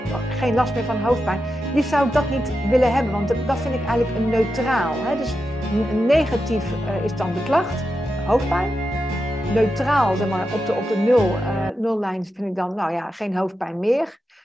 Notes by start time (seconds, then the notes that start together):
0.05 G#1 G#2 D#3 G#3 C4 D#4 G#4 C#5
0.10 C5
0.40 D#5 F5
0.57 G#1 G#3 C4 D#4 G#4
0.74 G#2 D#3 G#3 C4 D#4 G#4
1.09 D#2 G#3 C4 D#4 G#4
1.26 G#3 C4 D#4 G#4
1.61 G#3 C4 D#4 G#4
1.78 G#3 C4 D#4 G#4
1.95 G#3 C4 D#4 G#4
2.12 C2 G#2 D#3 G#3 C4 D#4 G#4 F5
2.18 D#5
2.47 C#2 G#3 C4 D#4 G#4 F#5
2.53 F5
2.83 D#2 D#3 A#3 D#4 F#4 A#4
3.19 D#5 F5
3.34 D#2 A#3 D#4 F#4
3.52 D#3 A#3 D#4 F#4 D#5
3.87 A#1 D#3 A#3 D#4 F#4
4.05 A#3 D#4 F#4
4.24 F5 F#5
4.39 A#3 D#4 F#4
4.57 D#3 A#3 D#4 F#4
4.74 A#3 D#4 F#4 D#5
4.92 D#3 A#3 D#4 F#4
5.25 C#2 F3 G#3 C#4 F4 G#4 D#5
5.33 C#5
5.62 C#3 F3 G#3 C#4 F4
6.14 C#2 G#3 C#4 F4
6.31 C#3 F3 G#3 C#4 F4
6.65 G#1 F3 G#3 C#4 F4
7.17 G#3 C#4 F4
7.34 F3 G#3 C#4 F4
7.52 G#3 C#4 F4
7.69 F1 C#3 F3 G#3 C#4 F4 D#5
8.03 C2 F3 G#3 C#4 F4 D#5
8.39 C#2 C#3 F3 G#3 C#4 F4 G#4 F#5
8.46 F5
8.76 F5
8.91 C#2 G#3 C#4 F4
9.09 C#3 F3 G#3 C#4 F4
9.43 G#1 F3 G#3 C#4 F4 C#5
9.61 G#3 C#4 F4
9.96 G#3 C#4 F4
10.13 F3 G#3 C#4 F4
10.30 G#3 C#4 F4
10.48 C#3 F3 G#3 C#4 F4
10.82 F3 G#3 C#4 F4
11.17 G#1 G#2 D#3 G#3 C4 D#4 G#4 C5
11.55 D#5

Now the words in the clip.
geen last meer van hoofdpijn. Liefst zou ik dat niet willen hebben, want dat vind ik eigenlijk een neutraal. Hè? Dus negatief is dan de klacht, hoofdpijn. Neutraal, zeg maar, op de, op de nul, nullijn vind ik dan, nou ja, geen hoofdpijn meer.